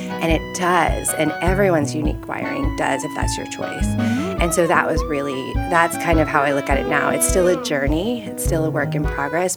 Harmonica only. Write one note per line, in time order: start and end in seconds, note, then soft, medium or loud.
0.10 0.17 F#5 medium
0.10 0.17 G#5 medium
0.10 0.72 B5 loud
0.70 0.88 G#5 loud
0.90 1.08 G#5 medium
1.08 1.16 C#5 medium
1.08 1.15 D#5 medium
1.08 1.26 F#5 loud
1.27 1.35 C#5 medium
1.27 1.34 D#5 medium
1.27 1.58 F#5 medium
2.44 2.52 F#5 medium
2.44 2.51 A5 medium
2.44 2.66 C#6 loud
2.65 2.84 B5 medium
2.82 3.01 A5 medium
3.02 3.23 B5 loud
3.21 3.41 A5 loud
3.39 3.58 G#5 loud
3.62 3.71 C#5 medium
3.62 3.70 D#5 medium
3.62 3.81 F#5 loud
3.80 3.98 G#5 loud
3.99 4.07 C#5 medium
3.99 4.07 D#5 medium
3.99 4.19 F#5 loud
4.18 4.36 E5 loud
4.38 4.74 E5 loud
4.98 5.37 D6 loud
5.35 5.53 B5 loud
5.56 5.74 G5 loud
5.75 5.93 E5 loud
5.94 6.12 G5 loud
6.13 6.21 B4 medium
6.13 6.21 C#5 medium
6.13 6.31 E5 loud
6.33 6.53 A4 medium
6.52 6.70 E4 medium
6.70 6.92 G4 medium
6.91 7.09 E4 medium
7.11 7.66 E4 loud
9.05 9.13 F#4 medium
9.05 9.13 G#4 medium
9.05 9.40 B4 medium